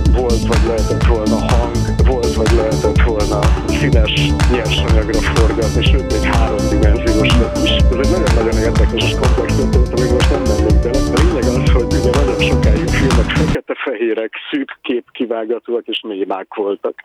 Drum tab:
HH |xxoxxxoxxxoxxxox|xxoxxxoxxxoxxxox|xxoxxxoxxxoxxxox|xxoxxxoxxxoxxxox|
CP |----x---x---x---|----x-------x---|----x---x---x---|----x-------x---|
SD |-----r-------r--|-----r-------r--|-----r-------r--|-----r-------r--|
BD |o---o---o---o---|o---o---o---o---|o---o---o---o---|o---o---o---o---|

HH |xxoxxxoxxxoxxxox|xxoxxxoxxxoxxxox|xxoxxooxxxoxxxox|
CP |----x---x---x---|----x-------x---|----x-------x---|
SD |-----r-------r--|-----r-------r--|-----r--oo-oo-oo|
BD |o---o---o---o---|o---o---o---o---|o---o---o---o---|